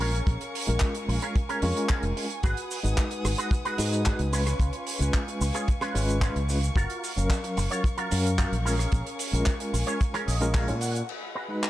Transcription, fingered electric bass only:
0, 0, Header, 1, 2, 480
1, 0, Start_track
1, 0, Tempo, 540541
1, 245, Time_signature, 4, 2, 24, 8
1, 10388, End_track
2, 0, Start_track
2, 0, Title_t, "Fingered electric bass"
2, 0, Program_c, 0, 33
2, 0, Note_on_c, 0, 34, 71
2, 176, Note_off_c, 0, 34, 0
2, 240, Note_on_c, 0, 34, 91
2, 320, Note_off_c, 0, 34, 0
2, 608, Note_on_c, 0, 34, 98
2, 683, Note_off_c, 0, 34, 0
2, 963, Note_on_c, 0, 34, 92
2, 1041, Note_off_c, 0, 34, 0
2, 1444, Note_on_c, 0, 41, 100
2, 1522, Note_off_c, 0, 41, 0
2, 1803, Note_on_c, 0, 29, 88
2, 1881, Note_off_c, 0, 29, 0
2, 2164, Note_on_c, 0, 32, 96
2, 2242, Note_off_c, 0, 32, 0
2, 2526, Note_on_c, 0, 32, 102
2, 2602, Note_off_c, 0, 32, 0
2, 2884, Note_on_c, 0, 32, 95
2, 2962, Note_off_c, 0, 32, 0
2, 3364, Note_on_c, 0, 44, 78
2, 3656, Note_off_c, 0, 44, 0
2, 3725, Note_on_c, 0, 37, 77
2, 4016, Note_off_c, 0, 37, 0
2, 4082, Note_on_c, 0, 37, 88
2, 4161, Note_off_c, 0, 37, 0
2, 4443, Note_on_c, 0, 37, 95
2, 4521, Note_off_c, 0, 37, 0
2, 4805, Note_on_c, 0, 37, 98
2, 4882, Note_off_c, 0, 37, 0
2, 5287, Note_on_c, 0, 32, 81
2, 5577, Note_off_c, 0, 32, 0
2, 5647, Note_on_c, 0, 37, 77
2, 5937, Note_off_c, 0, 37, 0
2, 6000, Note_on_c, 0, 30, 97
2, 6080, Note_off_c, 0, 30, 0
2, 6370, Note_on_c, 0, 30, 104
2, 6444, Note_off_c, 0, 30, 0
2, 6730, Note_on_c, 0, 30, 100
2, 6805, Note_off_c, 0, 30, 0
2, 7211, Note_on_c, 0, 42, 82
2, 7499, Note_off_c, 0, 42, 0
2, 7568, Note_on_c, 0, 34, 79
2, 7858, Note_off_c, 0, 34, 0
2, 7926, Note_on_c, 0, 34, 92
2, 8003, Note_off_c, 0, 34, 0
2, 8287, Note_on_c, 0, 34, 104
2, 8363, Note_off_c, 0, 34, 0
2, 8647, Note_on_c, 0, 34, 100
2, 8723, Note_off_c, 0, 34, 0
2, 9127, Note_on_c, 0, 34, 92
2, 9489, Note_on_c, 0, 46, 87
2, 9503, Note_off_c, 0, 34, 0
2, 9778, Note_off_c, 0, 46, 0
2, 10388, End_track
0, 0, End_of_file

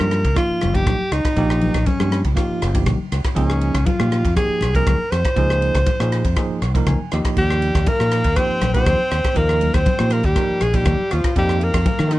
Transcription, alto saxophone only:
0, 0, Header, 1, 2, 480
1, 0, Start_track
1, 0, Tempo, 500000
1, 1309, Time_signature, 4, 2, 24, 8
1, 11699, End_track
2, 0, Start_track
2, 0, Title_t, "Alto saxophone"
2, 0, Program_c, 0, 65
2, 0, Note_on_c, 0, 70, 89
2, 322, Note_off_c, 0, 70, 0
2, 361, Note_on_c, 0, 65, 91
2, 725, Note_on_c, 0, 67, 93
2, 739, Note_off_c, 0, 65, 0
2, 1082, Note_on_c, 0, 63, 87
2, 1097, Note_off_c, 0, 67, 0
2, 1787, Note_on_c, 0, 61, 78
2, 1802, Note_off_c, 0, 63, 0
2, 2123, Note_off_c, 0, 61, 0
2, 2265, Note_on_c, 0, 65, 73
2, 2714, Note_off_c, 0, 65, 0
2, 3233, Note_on_c, 0, 61, 80
2, 3705, Note_on_c, 0, 65, 86
2, 3720, Note_off_c, 0, 61, 0
2, 4185, Note_off_c, 0, 65, 0
2, 4191, Note_on_c, 0, 68, 91
2, 4531, Note_off_c, 0, 68, 0
2, 4570, Note_on_c, 0, 70, 90
2, 4909, Note_on_c, 0, 72, 96
2, 4924, Note_off_c, 0, 70, 0
2, 6351, Note_off_c, 0, 72, 0
2, 7084, Note_on_c, 0, 67, 103
2, 7565, Note_on_c, 0, 70, 102
2, 7580, Note_off_c, 0, 67, 0
2, 8029, Note_on_c, 0, 72, 102
2, 8043, Note_off_c, 0, 70, 0
2, 8385, Note_off_c, 0, 72, 0
2, 8390, Note_on_c, 0, 72, 107
2, 8989, Note_on_c, 0, 70, 96
2, 9003, Note_off_c, 0, 72, 0
2, 9353, Note_on_c, 0, 72, 93
2, 9367, Note_off_c, 0, 70, 0
2, 9717, Note_on_c, 0, 70, 82
2, 9731, Note_off_c, 0, 72, 0
2, 9843, Note_on_c, 0, 67, 84
2, 9858, Note_off_c, 0, 70, 0
2, 10203, Note_on_c, 0, 68, 86
2, 10218, Note_off_c, 0, 67, 0
2, 10329, Note_on_c, 0, 67, 95
2, 10343, Note_off_c, 0, 68, 0
2, 10682, Note_on_c, 0, 65, 80
2, 10697, Note_off_c, 0, 67, 0
2, 10915, Note_off_c, 0, 65, 0
2, 10928, Note_on_c, 0, 67, 92
2, 11174, Note_on_c, 0, 70, 91
2, 11188, Note_off_c, 0, 67, 0
2, 11643, Note_on_c, 0, 63, 82
2, 11657, Note_off_c, 0, 70, 0
2, 11699, Note_off_c, 0, 63, 0
2, 11699, End_track
0, 0, End_of_file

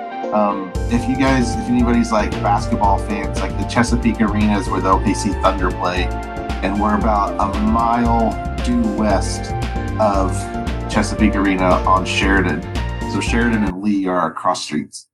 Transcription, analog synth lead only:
0, 0, Header, 1, 2, 480
1, 0, Start_track
1, 0, Tempo, 521739
1, 692, Time_signature, 4, 2, 24, 8
1, 12608, End_track
2, 0, Start_track
2, 0, Title_t, "Analog synth lead"
2, 0, Program_c, 0, 81
2, 0, Note_on_c, 0, 77, 100
2, 100, Note_off_c, 0, 77, 0
2, 106, Note_on_c, 0, 79, 92
2, 207, Note_off_c, 0, 79, 0
2, 222, Note_on_c, 0, 72, 96
2, 663, Note_off_c, 0, 72, 0
2, 700, Note_on_c, 0, 79, 123
2, 1619, Note_off_c, 0, 79, 0
2, 1662, Note_on_c, 0, 77, 114
2, 2140, Note_on_c, 0, 76, 99
2, 2154, Note_off_c, 0, 77, 0
2, 2381, Note_on_c, 0, 74, 102
2, 2395, Note_off_c, 0, 76, 0
2, 3336, Note_off_c, 0, 74, 0
2, 4000, Note_on_c, 0, 84, 85
2, 4063, Note_on_c, 0, 82, 109
2, 4077, Note_off_c, 0, 84, 0
2, 4543, Note_on_c, 0, 81, 125
2, 4556, Note_off_c, 0, 82, 0
2, 5502, Note_on_c, 0, 77, 122
2, 5515, Note_off_c, 0, 81, 0
2, 6217, Note_off_c, 0, 77, 0
2, 6223, Note_on_c, 0, 79, 106
2, 6466, Note_on_c, 0, 77, 103
2, 6480, Note_off_c, 0, 79, 0
2, 6704, Note_on_c, 0, 74, 101
2, 6718, Note_off_c, 0, 77, 0
2, 6938, Note_off_c, 0, 74, 0
2, 6945, Note_on_c, 0, 76, 102
2, 7162, Note_off_c, 0, 76, 0
2, 7184, Note_on_c, 0, 77, 122
2, 7903, Note_on_c, 0, 72, 97
2, 7917, Note_off_c, 0, 77, 0
2, 8377, Note_off_c, 0, 72, 0
2, 8382, Note_on_c, 0, 79, 123
2, 9344, Note_on_c, 0, 77, 102
2, 9358, Note_off_c, 0, 79, 0
2, 9822, Note_on_c, 0, 76, 92
2, 9836, Note_off_c, 0, 77, 0
2, 10057, Note_off_c, 0, 76, 0
2, 10064, Note_on_c, 0, 74, 106
2, 10981, Note_off_c, 0, 74, 0
2, 11746, Note_on_c, 0, 82, 122
2, 12186, Note_off_c, 0, 82, 0
2, 12224, Note_on_c, 0, 81, 124
2, 12608, Note_off_c, 0, 81, 0
2, 12608, End_track
0, 0, End_of_file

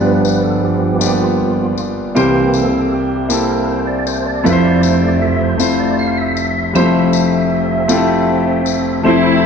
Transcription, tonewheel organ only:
0, 0, Header, 1, 2, 480
1, 0, Start_track
1, 0, Key_signature, -1, "major"
1, 0, Tempo, 765306
1, 1357, Time_signature, 6, 3, 24, 8
1, 5931, End_track
2, 0, Start_track
2, 0, Title_t, "Tonewheel organ"
2, 0, Program_c, 0, 16
2, 0, Note_on_c, 0, 43, 54
2, 0, Note_on_c, 0, 53, 47
2, 0, Note_on_c, 0, 59, 51
2, 0, Note_on_c, 0, 71, 90
2, 140, Note_off_c, 0, 71, 0
2, 157, Note_on_c, 0, 71, 76
2, 269, Note_off_c, 0, 71, 0
2, 272, Note_on_c, 0, 69, 74
2, 386, Note_off_c, 0, 69, 0
2, 397, Note_on_c, 0, 67, 95
2, 750, Note_on_c, 0, 65, 74
2, 768, Note_off_c, 0, 67, 0
2, 877, Note_off_c, 0, 43, 0
2, 880, Note_off_c, 0, 53, 0
2, 884, Note_off_c, 0, 59, 0
2, 884, Note_on_c, 0, 43, 41
2, 888, Note_on_c, 0, 53, 38
2, 891, Note_on_c, 0, 59, 45
2, 1097, Note_off_c, 0, 43, 0
2, 1099, Note_off_c, 0, 53, 0
2, 1101, Note_off_c, 0, 59, 0
2, 1208, Note_off_c, 0, 65, 0
2, 1355, Note_on_c, 0, 67, 88
2, 1358, Note_on_c, 0, 48, 53
2, 1362, Note_on_c, 0, 52, 43
2, 1366, Note_on_c, 0, 58, 53
2, 1596, Note_on_c, 0, 69, 82
2, 1603, Note_off_c, 0, 67, 0
2, 1676, Note_off_c, 0, 48, 0
2, 1679, Note_off_c, 0, 52, 0
2, 1680, Note_off_c, 0, 58, 0
2, 1831, Note_on_c, 0, 67, 89
2, 1843, Note_off_c, 0, 69, 0
2, 2077, Note_on_c, 0, 69, 83
2, 2081, Note_off_c, 0, 67, 0
2, 2191, Note_on_c, 0, 70, 80
2, 2200, Note_off_c, 0, 69, 0
2, 2309, Note_on_c, 0, 72, 74
2, 2317, Note_off_c, 0, 70, 0
2, 2429, Note_on_c, 0, 74, 82
2, 2436, Note_off_c, 0, 72, 0
2, 2549, Note_on_c, 0, 72, 84
2, 2556, Note_off_c, 0, 74, 0
2, 2669, Note_on_c, 0, 74, 87
2, 2676, Note_off_c, 0, 72, 0
2, 2791, Note_on_c, 0, 76, 91
2, 2796, Note_off_c, 0, 74, 0
2, 2796, Note_on_c, 0, 41, 58
2, 2799, Note_on_c, 0, 53, 45
2, 2800, Note_on_c, 0, 57, 55
2, 2905, Note_off_c, 0, 76, 0
2, 2907, Note_on_c, 0, 74, 82
2, 3023, Note_off_c, 0, 74, 0
2, 3024, Note_on_c, 0, 72, 91
2, 3141, Note_off_c, 0, 72, 0
2, 3146, Note_on_c, 0, 74, 74
2, 3262, Note_off_c, 0, 74, 0
2, 3272, Note_on_c, 0, 76, 90
2, 3393, Note_on_c, 0, 72, 79
2, 3398, Note_off_c, 0, 76, 0
2, 3491, Note_off_c, 0, 41, 0
2, 3492, Note_off_c, 0, 53, 0
2, 3493, Note_off_c, 0, 57, 0
2, 3636, Note_on_c, 0, 74, 78
2, 3642, Note_off_c, 0, 72, 0
2, 3748, Note_off_c, 0, 74, 0
2, 3756, Note_on_c, 0, 77, 83
2, 3873, Note_on_c, 0, 76, 103
2, 3880, Note_off_c, 0, 77, 0
2, 4209, Note_off_c, 0, 76, 0
2, 4234, Note_on_c, 0, 69, 57
2, 4235, Note_on_c, 0, 60, 51
2, 4236, Note_on_c, 0, 53, 59
2, 4238, Note_on_c, 0, 76, 59
2, 5652, Note_off_c, 0, 53, 0
2, 5652, Note_off_c, 0, 60, 0
2, 5652, Note_off_c, 0, 69, 0
2, 5654, Note_off_c, 0, 76, 0
2, 5672, Note_on_c, 0, 53, 61
2, 5673, Note_on_c, 0, 60, 58
2, 5674, Note_on_c, 0, 57, 54
2, 5674, Note_on_c, 0, 69, 59
2, 5676, Note_on_c, 0, 64, 55
2, 5931, Note_off_c, 0, 53, 0
2, 5931, Note_off_c, 0, 57, 0
2, 5931, Note_off_c, 0, 60, 0
2, 5931, Note_off_c, 0, 64, 0
2, 5931, Note_off_c, 0, 69, 0
2, 5931, End_track
0, 0, End_of_file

